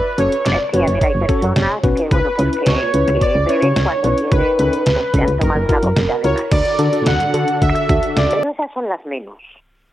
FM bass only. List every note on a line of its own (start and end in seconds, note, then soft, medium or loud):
0.19 0.28 F#1 medium
0.46 0.56 F#1 loud
0.74 0.84 F#1 medium
0.87 0.97 F#1 loud
1.15 1.25 F#1 medium
1.42 1.52 F#2 loud
1.56 1.66 F#1 loud
1.84 1.94 B1 medium
2.11 2.21 C#2 loud
2.39 2.49 C#2 loud
2.66 2.76 C#2 medium
2.94 3.04 C#2 medium
3.08 3.18 C#2 loud
3.35 3.45 C#2 loud
3.63 3.73 C#3 medium
3.76 3.86 C#2 loud
4.04 4.14 B1 medium
4.31 4.41 C#2 loud
4.59 4.69 C#2 loud
4.86 4.96 C#2 medium
5.14 5.24 C#2 loud
5.28 5.38 C#2 loud
5.42 5.52 F#1 loud
5.55 5.65 F#1 medium
5.83 5.93 F#2 medium
5.96 6.06 F#1 loud
6.24 6.34 C#2 medium
6.52 6.62 D2 loud
6.79 6.89 D3 loud
7.06 7.16 D2 loud
7.34 7.44 D3 loud
7.62 7.72 D2 loud
7.89 7.99 D2 medium
8.17 8.27 C#2 medium